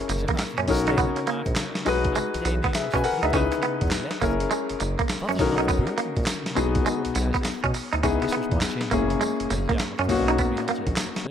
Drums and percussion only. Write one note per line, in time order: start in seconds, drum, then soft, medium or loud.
0.09 closed hi-hat medium
0.09 tambourine medium
0.28 kick loud
0.28 closed hi-hat medium
0.38 snare loud
0.38 clap medium
0.38 closed hi-hat medium
0.38 tambourine medium
0.58 closed hi-hat medium
0.68 kick medium
0.68 open hi-hat medium
0.68 tambourine medium
0.87 closed hi-hat medium
0.98 kick loud
0.98 closed hi-hat medium
0.98 tambourine medium
1.16 closed hi-hat soft
1.27 closed hi-hat medium
1.46 kick medium
1.46 closed hi-hat medium
1.56 snare loud
1.56 clap loud
1.56 closed hi-hat medium
1.56 tambourine loud
1.75 snare medium
1.75 closed hi-hat medium
1.86 open hi-hat medium
1.86 tambourine medium
2.05 kick medium
2.05 closed hi-hat medium
2.15 closed hi-hat medium
2.15 tambourine medium
2.34 closed hi-hat medium
2.45 closed hi-hat medium
2.45 tambourine medium
2.64 kick loud
2.64 closed hi-hat medium
2.74 snare medium
2.74 clap medium
2.74 closed hi-hat medium
2.74 tambourine medium
2.94 kick medium
2.94 closed hi-hat medium
3.04 open hi-hat medium
3.04 tambourine medium
3.23 closed hi-hat soft
3.33 kick loud
3.33 closed hi-hat medium
3.33 tambourine medium
3.52 closed hi-hat medium
3.63 closed hi-hat medium
3.81 kick medium
3.81 closed hi-hat medium
3.91 snare loud
3.91 clap loud
3.91 closed hi-hat medium
3.91 tambourine loud
4.11 snare medium
4.11 closed hi-hat medium
4.21 kick medium
4.21 closed hi-hat medium
4.21 tambourine medium
4.40 closed hi-hat medium
4.51 closed hi-hat medium
4.51 tambourine medium
4.69 closed hi-hat medium
4.80 closed hi-hat medium
4.80 tambourine medium
4.99 kick loud
4.99 closed hi-hat medium
5.09 snare loud
5.09 clap medium
5.09 closed hi-hat medium
5.09 tambourine medium
5.29 closed hi-hat soft
5.39 kick loud
5.39 open hi-hat medium
5.39 tambourine medium
5.58 closed hi-hat medium
5.69 kick loud
5.69 closed hi-hat medium
5.69 tambourine medium
5.87 closed hi-hat soft
5.98 closed hi-hat medium
6.17 kick medium
6.17 closed hi-hat medium
6.26 snare loud
6.26 clap loud
6.26 closed hi-hat medium
6.26 tambourine loud
6.46 snare medium
6.46 closed hi-hat medium
6.56 closed hi-hat medium
6.56 tambourine medium
6.75 kick loud
6.75 closed hi-hat medium
6.86 closed hi-hat medium
6.86 tambourine medium
7.05 closed hi-hat medium
7.15 closed hi-hat medium
7.15 tambourine medium
7.34 kick loud
7.34 closed hi-hat medium
7.44 snare medium
7.44 clap medium
7.44 closed hi-hat medium
7.44 tambourine medium
7.64 kick medium
7.64 closed hi-hat medium
7.74 open hi-hat medium
7.74 tambourine medium
7.93 closed hi-hat medium
8.03 kick loud
8.03 closed hi-hat medium
8.03 tambourine medium
8.22 closed hi-hat medium
8.32 closed hi-hat medium
8.51 kick medium
8.51 closed hi-hat medium
8.61 snare loud
8.61 clap loud
8.61 closed hi-hat medium
8.61 tambourine loud
8.81 snare medium
8.81 closed hi-hat medium
8.91 kick medium
8.91 closed hi-hat medium
8.91 tambourine medium
9.10 closed hi-hat medium
9.21 closed hi-hat medium
9.21 tambourine medium
9.40 closed hi-hat medium
9.50 closed hi-hat medium
9.50 tambourine medium
9.69 kick loud
9.69 closed hi-hat medium
9.79 snare loud
9.79 clap medium
9.79 closed hi-hat medium
9.79 tambourine medium
9.99 closed hi-hat soft
10.09 kick medium
10.09 open hi-hat medium
10.09 tambourine medium
10.28 closed hi-hat medium
10.38 kick loud
10.38 closed hi-hat medium
10.38 tambourine medium
10.57 closed hi-hat soft
10.68 closed hi-hat medium
10.87 kick medium
10.87 closed hi-hat medium
10.96 snare loud
10.96 clap medium
10.96 closed hi-hat medium
10.96 tambourine loud
11.16 snare medium
11.16 closed hi-hat medium